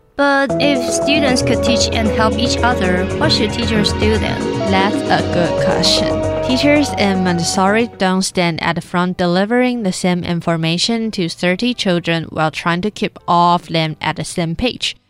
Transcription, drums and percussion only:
0.50 percussion blips soft
0.50 shaker medium
0.62 shaker soft
0.75 shaker medium
0.88 percussion blips soft
0.88 shaker soft
1.01 shaker medium
1.14 shaker soft
1.27 percussion blips soft
1.27 shaker medium
1.40 shaker soft
1.53 shaker medium
1.67 percussion blips soft
1.80 shaker medium
1.93 shaker soft
2.06 percussion blips soft
2.06 shaker medium
2.32 shaker medium
2.45 percussion blips soft
2.45 shaker soft
2.58 shaker medium
2.71 shaker soft
2.84 percussion blips soft
2.84 shaker medium
2.97 shaker soft
3.10 shaker medium
3.23 percussion blips soft
3.23 shaker soft
3.36 shaker medium
3.49 shaker soft
3.62 percussion blips soft
3.62 shaker medium
3.88 shaker medium
4.02 percussion blips soft
4.02 shaker soft
4.15 shaker medium
4.41 percussion blips soft
4.41 shaker medium
4.54 shaker soft
4.67 shaker medium
4.80 percussion blips soft
4.80 shaker soft
4.93 shaker medium
5.06 shaker soft
5.19 percussion blips soft
5.19 shaker medium
5.32 shaker soft
5.45 shaker medium
5.58 percussion blips soft
5.58 shaker medium
5.71 shaker medium
5.97 percussion blips soft
5.97 shaker medium
6.10 shaker soft
6.23 shaker medium
6.37 percussion blips soft
6.49 shaker medium
6.62 shaker soft
6.76 percussion blips soft
6.76 shaker medium
6.89 shaker soft
7.01 shaker medium
7.15 percussion blips soft
7.15 shaker soft
7.27 shaker medium
7.41 shaker soft
7.54 percussion blips soft
7.54 shaker medium
7.67 shaker medium
7.80 shaker medium
7.93 percussion blips soft
8.06 shaker medium
8.19 shaker medium
8.32 percussion blips soft
8.32 shaker medium
8.58 shaker medium
8.71 percussion blips soft
8.71 shaker medium

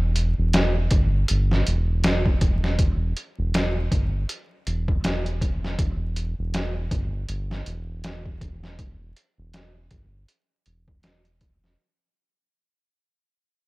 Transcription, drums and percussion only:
0.16 closed hi-hat medium
0.53 snare loud
0.53 closed hi-hat medium
0.91 kick medium
0.91 closed hi-hat medium
1.28 closed hi-hat medium
1.51 snare soft
1.67 closed hi-hat medium
2.04 snare loud
2.04 closed hi-hat medium
2.26 kick medium
2.41 kick medium
2.41 closed hi-hat medium
2.64 snare soft
2.79 kick loud
2.79 closed hi-hat medium
3.17 closed hi-hat medium
3.54 snare loud
3.54 closed hi-hat medium
3.92 kick medium
3.92 closed hi-hat medium
4.29 closed hi-hat medium
4.67 closed hi-hat medium
4.88 kick medium
5.04 snare loud
5.04 closed hi-hat medium
5.26 closed hi-hat soft
5.41 kick medium
5.41 closed hi-hat medium
5.64 snare soft
5.79 kick loud
5.79 closed hi-hat medium
6.16 closed hi-hat medium
6.54 snare loud
6.54 closed hi-hat medium
6.91 kick medium
6.91 closed hi-hat medium
7.29 closed hi-hat medium
7.51 snare soft
7.66 closed hi-hat medium
8.04 snare loud
8.04 closed hi-hat medium
8.26 kick medium
8.41 kick medium
8.41 closed hi-hat medium
8.64 snare soft
8.79 kick loud
8.79 closed hi-hat medium
9.17 closed hi-hat medium
9.54 snare loud
9.54 closed hi-hat medium
9.91 kick medium
9.91 closed hi-hat medium
10.28 closed hi-hat medium
10.66 closed hi-hat medium
10.88 kick medium
11.03 snare loud
11.03 closed hi-hat medium
11.25 closed hi-hat soft
11.41 kick medium
11.41 closed hi-hat medium
11.64 snare soft

